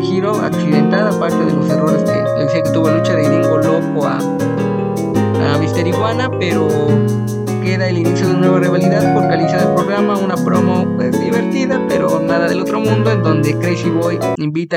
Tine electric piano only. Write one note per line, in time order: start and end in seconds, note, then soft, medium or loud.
0.00 0.48 D#3 soft
0.00 0.48 F#3 soft
0.00 0.49 C#4 soft
0.00 0.54 F4 medium
0.00 0.15 F#4 medium
0.15 0.33 F#4 medium
0.51 1.06 F3 soft
0.51 1.07 A3 soft
0.51 1.07 D#4 soft
0.51 0.72 C5 medium
0.72 0.90 A#4 medium
0.93 1.11 C5 medium
1.12 1.30 A#4 medium
1.32 1.50 C5 medium
1.49 1.66 F3 soft
1.49 1.67 A3 soft
1.49 1.67 D#4 soft
1.70 1.88 D#5 medium
1.89 2.07 C#5 medium
2.08 2.26 D#5 medium
2.26 2.45 C#5 medium
2.48 2.65 C#5 medium
2.65 3.57 A#2 soft
2.65 3.58 G#3 soft
2.65 3.58 C#4 soft
2.88 3.05 D#5 medium
3.05 3.23 C#5 medium
3.25 3.43 D#5 medium
3.44 3.62 C#5 medium
3.62 4.16 D#3 soft
3.62 4.17 G3 soft
3.62 4.17 C#4 soft
3.62 3.75 C#5 medium
4.20 4.38 B4 medium
4.41 4.58 A#4 medium
4.59 4.77 G#4 medium
4.79 4.97 G4 medium
4.97 5.15 E4 medium
5.14 5.40 G#2 soft
5.14 5.41 C4 medium
5.14 5.35 F4 medium
5.34 5.53 A#4 medium
5.55 5.73 D5 medium
5.73 5.92 B4 medium
5.95 6.12 C5 medium
6.12 6.31 D#4 soft
6.33 6.51 G4 medium
6.50 6.86 G#4 medium
6.87 7.14 A#2 soft
6.87 7.14 G#3 soft
6.87 7.14 D4 soft
7.65 7.83 A#2 soft
7.65 7.83 G#3 soft
7.65 7.83 D4 soft
8.06 8.24 G#4 medium
8.25 8.79 D#3 soft
8.25 8.79 F#3 soft
8.25 8.80 C#4 medium
8.25 8.45 F#4 medium
8.46 8.63 A#4 medium
8.66 8.83 C#5 medium
8.83 9.00 D#3 soft
8.83 9.00 F#3 soft
8.83 9.00 C#4 soft
8.83 9.02 F5 medium
9.05 9.22 F#5 medium
9.23 9.40 F5 medium
9.43 9.60 D#5 medium
9.59 9.78 C#5 medium
9.80 9.98 B4 medium
9.97 10.09 F4 medium
10.36 10.61 C#3 soft
10.36 10.62 F3 soft
10.36 10.62 B3 soft
11.31 11.57 F#3 soft
11.31 11.58 A3 soft
11.31 11.58 E4 medium
11.73 11.91 B4 medium
11.91 12.44 C#5 medium
12.49 12.67 A4 soft
12.85 14.36 A#2 soft
12.85 14.36 G#3 soft
12.85 14.36 D4 soft
12.85 13.06 C5 medium
13.07 13.60 D5 medium
13.65 13.83 A#4 soft
14.05 14.22 D5 medium
14.21 14.36 E5 medium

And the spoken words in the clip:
giro accidentada, parte de los errores que le decía que tuvo lucha de gringo loco a a Mister Iguana, pero queda el inicio de una nueva rivalidad porque al del programa una promo pues divertida, pero nada del otro mundo, en donde Crazy Boy invita